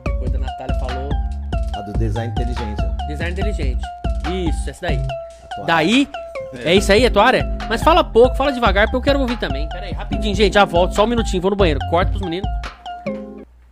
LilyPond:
<<
  \new Staff \with { instrumentName = "Synth pluck" } { \time 4/4 \key f \minor \tempo 4 = 143 des''4 f''8 e''8 f''8 g''4 e''8 | f''4 g''8 f''8 aes''8 e''8 f''4 | e''4 f''8 e''8 f''8 g''4 e''8 | e''4 f''8 e''8 r8 e''8 c''4 |
e''4 f''8 e''8 f''8 g''4 e''8 | f''4 g''8 f''8 aes''8 e''8 f''4 | e''4 f''8 e''8 f''8 g''4 e''8 | f''4 g''8 f''8 r8 f''8 c''4 | }
  \new Staff \with { instrumentName = "Harp" } { \time 4/4 \key f \minor r1 | r1 | r1 | r1 |
<aes c' f' g' aes'>1~ | <aes c' f' g' aes'>1 | <aes c' f' g' aes'>1~ | <aes c' f' g' aes'>2. <aes c' f' g' aes'>4 | }
  \new Staff \with { instrumentName = "808-style bass" } { \clef bass \time 4/4 \key f \minor des,8 des,8 r8 des,4 des,4 des,8 | r8 aes,4 des,4 des,4 des,8 | c,8 c,8 r8 c,4 c,8 r8 c8 | r1 |
f,,8 f,,8 r8 f,,4 f,,4 f,,8 | r8 c,4 f,,4 f,,4 f,,8 | f,,8 f,,8 r8 f,,4 f,,8 r8 f,8~ | f,8 f,8 r8 f,,8 r2 | }
  \new DrumStaff \with { instrumentName = "Drums" } \drummode { \time 4/4 <hh bd>8 <hh bd>8 hh8 <hh bd>32 hh32 hh32 hh32 <hc hh>8 bd8 hh8 <hh bd>32 hh32 hh32 hh32 | hh8 <hh bd>8 hh8 <hh bd>32 hh32 hh32 hh32 <hc hh>8 bd8 hh8 hh32 hh32 hh32 hh32 | <hh bd>8 <hh bd>8 hh8 <hh bd>32 hh32 hh32 hh32 <hc hh>8 bd8 hh8 <hh bd>32 hh32 hh32 hh32 | hh8 hho8 hh8 hh16 hh16 <hc hh>4 hh8 hh32 hh32 hh32 hh32 |
bd8 bd8 r8 bd8 hc8 bd8 r8 bd8 | r8 bd8 r8 bd8 hc8 bd8 r4 | bd8 bd8 r8 bd8 hc8 bd8 r8 bd8 | r8 bd8 r8 bd8 hc4 r4 | }
>>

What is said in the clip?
Depois da Natália falou. A do design inteligente, ó. Design inteligente. Isso, essa daí. Daí, é. isso aí, a tua área? Mas fala pouco, fala devagar, porque eu quero ouvir também. Pera aí, rapidinho, gente, já volto, só um minutinho, vou no banheiro. Corta pros meninos.